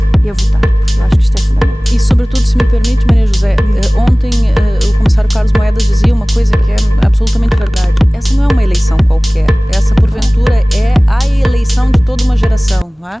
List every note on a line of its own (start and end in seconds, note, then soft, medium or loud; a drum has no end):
0.00 3.07 G#1 medium
0.14 kick loud
0.39 open hi-hat medium
0.63 kick loud
0.63 cross-stick medium
0.88 open hi-hat medium
1.12 kick loud
1.37 open hi-hat medium
1.61 kick loud
1.61 cross-stick medium
1.86 open hi-hat medium
2.11 kick loud
2.35 open hi-hat medium
2.60 kick loud
2.60 cross-stick medium
2.84 open hi-hat medium
3.09 10.94 G#1 medium
3.09 kick loud
3.34 open hi-hat medium
3.58 kick loud
3.58 cross-stick medium
3.83 open hi-hat medium
4.07 kick loud
4.32 open hi-hat medium
4.57 kick loud
4.57 cross-stick medium
4.81 open hi-hat medium
5.06 kick loud
5.30 open hi-hat medium
5.55 kick loud
5.55 cross-stick medium
5.80 open hi-hat medium
6.04 kick loud
6.29 open hi-hat medium
6.53 kick loud
6.53 cross-stick medium
6.78 open hi-hat medium
7.03 kick loud
7.27 open hi-hat medium
7.52 kick loud
7.52 cross-stick medium
7.76 open hi-hat medium
8.01 kick loud
8.25 open hi-hat medium
8.50 kick loud
8.50 cross-stick medium
8.75 open hi-hat medium
8.99 kick loud
9.24 open hi-hat medium
9.48 kick loud
9.48 cross-stick medium
9.73 open hi-hat medium
9.97 kick loud
10.22 open hi-hat medium
10.47 kick loud
10.47 cross-stick medium
10.71 open hi-hat medium
10.96 12.82 G#1 medium
10.96 kick loud
11.20 open hi-hat medium
11.45 kick loud
11.45 cross-stick medium
11.70 open hi-hat medium
11.94 kick loud
12.19 open hi-hat medium
12.43 kick loud
12.43 cross-stick medium
12.68 open hi-hat medium